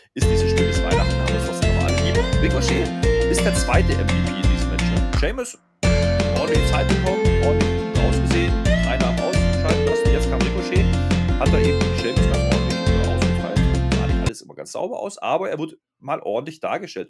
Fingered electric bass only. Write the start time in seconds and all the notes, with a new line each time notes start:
0.22 F1
0.92 C2
1.63 F1
2.33 C2
3.03 A#1
3.74 F1
4.44 A#1
5.85 F1
6.55 C2
7.25 F1
7.95 C2
8.65 A#1
9.36 F1
10.05 A#1
10.76 F1
11.46 F1
12.17 C2
12.86 F1
13.56 C2